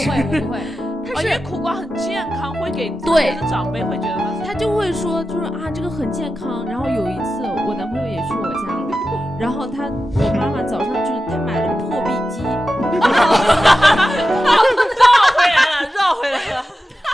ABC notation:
X:1
M:3/4
L:1/8
Q:"Swing" 1/4=160
K:Bdor
V:1 name="Grand piano"
a z4 z | z4 e a | g e z2 [^ab] g | a d f a g f |
e4 z2 | z4 z f | e f a =g ^g f | e a (3c' e' d' c' b |
a4 z2 | [EBce] [Gg] [FBcf] [Gg] [Aefa]2 | [FBdf] [Aefa] [Gg] [Aefa] [Bef^ab]2 | [Aefa] [cc'] [Befb] [cc'] [dabd']2- |
[dabd'] z2 [EABe] [FBdf] z |]
V:2 name="Grand piano"
[F,,,F,,]2 [A,B,CE] z [A,B,CE] z | F,,,2 [A,B,CE] z [A,B,CE] z | E,,2 [F,A,DE] z [F,A,DE] z | [B,,,B,,]2 [F,A,DE] z [F,A,DE] z |
B,,,2 [F,A,DE] z [F,A,DE] z | B,,,2 [F,A,DE] z [F,A,DE] z | B,,,2 [A,B,CE] z [A,B,CE] z | F,,,2 [A,B,CE] z [A,B,CE] z |
F,,,2 [A,B,CE] z [A,B,CE] z | [F,,,F,,]2 [A,B,CE] z [A,B,CE] z | [E,,E,]2 [F,A,DE] z [F,A,DE] z | B,,,2 [F,A,DE] z [F,A,DE] z |
B,,,2 [F,A,DE] z [F,A,DE] z |]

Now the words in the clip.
我不会，我不会。哦因为苦瓜很健康，会给特对长辈会觉得那是他就会说，就是啊，这个很健康。然后有一次，我男朋友也去我家了，然后他我妈妈早上就是他买了个破壁机， 绕回来了，绕回来了。